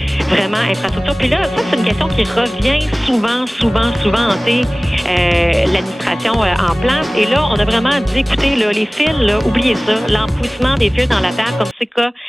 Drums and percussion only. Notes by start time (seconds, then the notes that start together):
0.08 closed hi-hat
0.20 snare
0.40 closed hi-hat
0.55 closed hi-hat
0.74 closed hi-hat
0.89 kick, closed hi-hat
1.10 closed hi-hat
1.22 kick, closed hi-hat
1.43 closed hi-hat
1.56 snare
1.77 closed hi-hat
1.90 kick, closed hi-hat
2.10 kick, closed hi-hat
2.25 closed hi-hat
2.45 closed hi-hat
2.61 closed hi-hat
2.80 closed hi-hat
2.92 snare
3.13 closed hi-hat
3.27 closed hi-hat
3.47 closed hi-hat
3.61 kick, closed hi-hat
3.83 closed hi-hat
3.95 kick, closed hi-hat
4.16 closed hi-hat
4.29 snare
4.50 closed hi-hat
4.63 kick, closed hi-hat
4.83 kick, closed hi-hat
4.98 closed hi-hat
5.17 kick, closed hi-hat
5.31 kick, closed hi-hat
5.53 closed hi-hat
5.65 snare
5.86 closed hi-hat
6.00 closed hi-hat
6.19 closed hi-hat
6.34 kick, closed hi-hat
6.55 closed hi-hat
6.68 kick, closed hi-hat
6.89 closed hi-hat
7.02 snare
7.23 closed hi-hat
7.36 kick, closed hi-hat
7.56 kick, closed hi-hat
7.70 closed hi-hat
7.91 closed hi-hat
8.07 closed hi-hat
8.26 closed hi-hat
8.38 snare
8.58 closed hi-hat
8.73 closed hi-hat
8.92 closed hi-hat
9.07 kick, closed hi-hat
9.28 closed hi-hat
9.41 kick, closed hi-hat
9.61 closed hi-hat
9.74 snare
9.95 closed hi-hat
10.08 kick, closed hi-hat
10.28 kick, closed hi-hat
10.43 closed hi-hat
10.62 kick, closed hi-hat
10.77 kick, closed hi-hat
10.98 closed hi-hat
11.10 snare
11.31 closed hi-hat
11.46 closed hi-hat
11.65 closed hi-hat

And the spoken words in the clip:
vraiment, infrastructure? Puis là, ça, c'est une question qui revient souvent, souvent, souvent hanter euh, l'administration en place. Et là, on a vraiment dit, écoutez, là, les fils, là, oubliez ça, l'enfouissement des fils dans la terre, comme c'est le cas